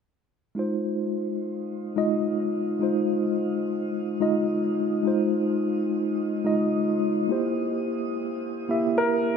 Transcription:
0.55 G#3 D#4 F4
0.59 C5
1.96 G#3 D#4 F4 D#5
2.79 G#3 D#4 F4
2.83 C5
4.20 G#3 D#4 F4 D#5
5.03 G#3 D#4 F4
5.07 C5
6.45 G#3 D#4 F4 D#5
7.28 A#3 E4 G4
7.32 C5
8.69 A#3 E4 G4 E5
8.98 A#4

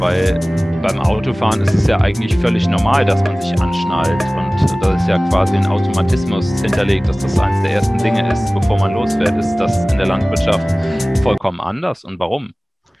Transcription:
Already playing: C2 C3 D4 G4
0.02 cabasa
0.06 cabasa
0.10 D4, mid tom, cabasa
0.14 cabasa
0.18 cabasa
0.22 E2, kick, cabasa
0.26 open hi-hat, cabasa
0.41 D4 E4 G4, open hi-hat, cabasa
0.57 mid tom, cabasa
0.73 G4
0.89 C2, open hi-hat, cabasa
1.04 G3, kick, mid tom, open hi-hat, cabasa
1.36 G2
1.52 mid tom, open hi-hat, cabasa
1.68 snare, open hi-hat, cabasa
1.83 kick, cabasa
1.99 E4, kick, mid tom
2.15 A#2, open hi-hat, cabasa
2.31 F2 F3, kick, open hi-hat, cabasa
2.47 cabasa
2.62 C4 F5, mid tom
2.78 G2, kick, open hi-hat, cabasa
2.94 C4 F4 G4, open hi-hat, cabasa
3.10 mid tom, cabasa
3.25 G4, snare
3.41 F2, open hi-hat, cabasa
3.57 C4 A#5, kick, mid tom, open hi-hat, cabasa
3.73 cabasa
3.89 C2
4.04 mid tom, open hi-hat, cabasa
4.20 A5, snare, open hi-hat, cabasa
4.28 cabasa
4.52 F4, mid tom
4.67 C2, open hi-hat, cabasa
4.83 F2 F3 G5, kick, open hi-hat, cabasa
4.99 mid tom, cabasa
5.15 C4
5.31 G2, kick, open hi-hat, cabasa
5.46 C4 F4 G4, mid tom, open hi-hat, cabasa
5.62 cabasa
5.78 G4
5.94 F2, mid tom, open hi-hat, cabasa
5.96 mid tom
5.98 mid tom
6.00 mid tom
6.02 mid tom
6.05 mid tom
6.07 C4, kick, mid tom, open hi-hat, cabasa
6.26 cabasa
6.41 C2, mid tom
6.57 open hi-hat, cabasa
6.68 cabasa
6.73 snare, open hi-hat, cabasa
6.78 cabasa
6.89 kick, mid tom, cabasa
7.04 F4, kick
7.20 C2, open hi-hat, cabasa
7.36 G2 A5, kick, mid tom, open hi-hat, cabasa
7.38 mid tom
7.40 mid tom
7.42 mid tom
7.45 mid tom
7.47 mid tom
7.49 mid tom, cabasa
7.56 cabasa
7.60 A5, cabasa
7.63 cabasa
7.67 A#3 G5, cabasa
7.71 cabasa
7.75 cabasa
7.79 cabasa
7.83 A#2, kick, mid tom, open hi-hat, cabasa
7.99 A#3 D4 G4, open hi-hat, cabasa
8.15 cabasa
8.30 G4, snare, mid tom
8.47 G2, open hi-hat, cabasa
8.62 F3 F5, kick, open hi-hat, cabasa
8.78 mid tom, cabasa
8.94 D2
9.10 open hi-hat, cabasa
9.25 F5, snare, mid tom, open hi-hat, cabasa
9.42 cabasa
9.57 D4
9.73 F2, mid tom, open hi-hat, cabasa
9.75 mid tom
9.77 mid tom
9.80 mid tom
9.82 mid tom
9.87 C2 C3 E5, kick, mid tom, open hi-hat, cabasa
10.05 cabasa
10.21 D4, mid tom
10.36 E2, kick, open hi-hat, cabasa
10.52 D4 E4 G4, open hi-hat, cabasa
10.68 mid tom, cabasa
10.83 G4
10.99 C2, open hi-hat, cabasa
11.15 G3, kick, mid tom, open hi-hat, cabasa

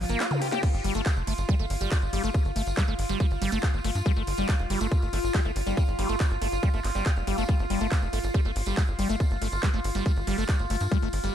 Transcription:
Already playing: F4
0.09 G1 A#3, closed hi-hat, tambourine
0.20 G4, snare, clap, closed hi-hat, ride, tambourine
0.31 closed hi-hat, mid tom, tambourine, zap
0.42 G4, open hi-hat, ride
0.52 G4, snare, closed hi-hat, tambourine
0.63 G3 F4, kick, closed hi-hat, crash, ride, tambourine
0.74 G1, closed hi-hat, tambourine
0.84 G1 G3, open hi-hat, ride
0.95 G1 A3, closed hi-hat, tambourine
1.06 kick, clap, closed hi-hat, ride, tambourine
1.17 F1, closed hi-hat, tambourine
1.27 G1 A3, open hi-hat, ride
1.38 G1, closed hi-hat, tambourine
1.49 G3, kick, closed hi-hat, ride, tambourine
1.59 G1 A3, closed hi-hat, tambourine
1.70 G1, open hi-hat, ride
1.81 G1 G3, closed hi-hat, tambourine
1.92 kick, clap, open hi-hat, ride, tambourine
2.02 G1, tambourine
2.13 G1 G3, open hi-hat, ride
2.24 G1 A3, closed hi-hat, tambourine
2.34 kick, closed hi-hat, ride, tambourine
2.45 G1, closed hi-hat, tambourine
2.56 G1 A3, open hi-hat, ride
2.67 G1, closed hi-hat, tambourine
2.77 G3, kick, clap, closed hi-hat, ride, tambourine
2.88 G1 A3, closed hi-hat, tambourine
2.99 G1, open hi-hat, ride
3.09 G1 G3, closed hi-hat, tambourine
3.20 G3, kick, closed hi-hat, ride, tambourine
3.31 G1, closed hi-hat, tambourine
3.42 G1 G3, open hi-hat, ride
3.52 G1 A3, closed hi-hat, tambourine
3.63 kick, clap, closed hi-hat, ride, tambourine
3.74 G1, closed hi-hat, tambourine
3.84 G1 A3, open hi-hat, ride
3.95 G2, closed hi-hat, tambourine
4.06 G3, kick, closed hi-hat, ride, tambourine
4.16 G1 A3, closed hi-hat, tambourine
4.27 G1, open hi-hat, ride
4.38 G1 G3, closed hi-hat, tambourine
4.49 kick, clap, closed hi-hat, ride, tambourine
4.59 F1, closed hi-hat, tambourine
4.70 G1 G3, open hi-hat, ride
4.81 G1 A3, closed hi-hat, tambourine
4.92 kick, closed hi-hat, ride, tambourine
5.02 G1, closed hi-hat, tambourine
5.13 G1 A3, open hi-hat, ride
5.24 G1, closed hi-hat, tambourine
5.34 G3, kick, clap, open hi-hat, ride, tambourine
5.45 G1 A3, closed hi-hat, tambourine
5.56 G1, open hi-hat, ride
5.67 G1 G3, closed hi-hat, tambourine
5.77 kick, closed hi-hat, ride, tambourine
5.88 G1, closed hi-hat, tambourine
5.99 G1 G3, open hi-hat, ride
6.09 G1 A3, closed hi-hat, tambourine
6.20 kick, clap, closed hi-hat, ride, tambourine
6.31 G1, closed hi-hat, tambourine
6.42 G1 A3, open hi-hat, ride
6.52 G1, closed hi-hat, tambourine
6.63 G3, kick, closed hi-hat, ride, tambourine
6.74 G1 A3, closed hi-hat, tambourine
6.84 G1, clap, open hi-hat, ride
6.95 G1 G3, closed hi-hat, tambourine
7.06 G3, kick, clap, closed hi-hat, ride, tambourine
7.16 F1, closed hi-hat, tambourine
7.27 G1 G3, open hi-hat, ride
7.38 G1 A3, closed hi-hat, tambourine
7.48 G3, kick, closed hi-hat, ride, tambourine
7.59 G1, closed hi-hat, tambourine
7.70 G1 G3, open hi-hat, ride
7.81 G1 A3, closed hi-hat, tambourine
7.92 kick, clap, closed hi-hat, ride, tambourine
8.02 F1, closed hi-hat, tambourine
8.13 G1 A3, open hi-hat, ride
8.24 G1, closed hi-hat, tambourine
8.34 G3, kick, closed hi-hat, ride, tambourine
8.45 G1 A3, closed hi-hat, tambourine
8.56 G1, open hi-hat, ride
8.66 G1 G3, closed hi-hat, tambourine
8.77 kick, clap, open hi-hat, ride, tambourine
8.88 G1, closed hi-hat, tambourine
8.99 G1 G3, open hi-hat, ride
9.09 G1 A3, closed hi-hat, tambourine
9.20 kick, closed hi-hat, ride, tambourine
9.30 G1, closed hi-hat, tambourine
9.42 G1 A3, open hi-hat, ride
9.52 G1, tambourine
9.63 G3, kick, clap, closed hi-hat, ride, tambourine
9.73 G1 A3, closed hi-hat, tambourine
9.84 G1, open hi-hat, ride
9.95 G1 G3, closed hi-hat, tambourine
10.06 kick, closed hi-hat, ride, tambourine
10.17 G1, closed hi-hat, tambourine
10.27 G1 G3, open hi-hat, ride
10.38 G1 A3, closed hi-hat, tambourine
10.49 kick, clap, closed hi-hat, ride, tambourine
10.59 G1, closed hi-hat, tambourine
10.70 G1 A3, open hi-hat, ride
10.80 G2, closed hi-hat, tambourine
10.92 G3, kick, closed hi-hat, ride, tambourine
11.02 G1 A3, closed hi-hat, tambourine
11.13 G1, open hi-hat, ride
11.24 G1 G3, closed hi-hat, tambourine

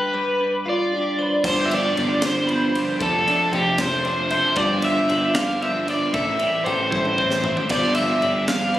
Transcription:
Already playing: G2 G3 D4 G4 B4
0.13 G3 B4
0.41 D4
0.66 F4 D5
0.92 D4 G4
1.19 B4 C5
1.44 G1 G2 D3 F3 B3 D4 C5, kick, crash
1.48 G4
1.66 D4 E5
1.70 D3 F3 B3 F4, ride
1.74 D5
1.96 G1 D3 F3 B3 D4 G4 D5, ride
2.21 D3 F3 B3 D4 C5, snare, ride
2.26 C5
2.47 D3 F3 B3 C4 D4 B5, ride
2.75 D3 F3 B3 D4 F4, ride
2.99 F1 C3 F3 A3 C4 D4 A4, kick, ride
3.26 C3 F3 A3 C4 D4 D5, ride
3.52 F1 C3 F3 A3 C4 G4 A4, ride
3.66 D4
3.78 C3 F3 A3 C4 C5, kick, snare, ride
4.03 C3 F3 A3 C4 D4 C5, ride
4.28 C3 F3 A3 C4 C5 E5, ride
4.34 A4
4.55 G1 G2 D3 F3 B3 D4 C5 D5, kick, ride
4.59 G3 C4 F4 G4
4.82 D3 F3 B3 D4 F4 E5, ride
5.07 G1 D3 F3 B3 D4 D5, ride
5.12 G4
5.34 D3 F3 B3 D4 C5 F5, snare, ride
5.60 D3 F3 B3 C4 D4 B4 E5, ride
5.85 D3 F3 B3 D4 F4, ride
5.90 D5
6.13 A1 A2 E3 A3 C4 E4 G4 A4 E5, kick, ride
6.26 A4
6.39 E3 A3 C4 E4 G4 D5, ride
6.64 A1 E3 A3 C4 E4 G4 A4 C5, ride
6.79 A4
6.91 E3 A3 C4 E4 C5, kick, high tom
7.05 high tom
7.18 E3 A3 C4 E4 C5, kick
7.30 snare
7.43 E3 A3 C4 E4 E5, floor tom
7.56 G4, floor tom
7.69 G1 G2 D3 F3 G3 B3 C4 D4 F4 G4 C5 D5, kick, crash
7.95 D3 F3 B3 D4 F4 E5, ride
8.22 G1 D3 F3 B3 D4 G4 D5, ride
8.48 D3 F3 B3 D4 C5 F5, snare, ride
8.74 B4, ride

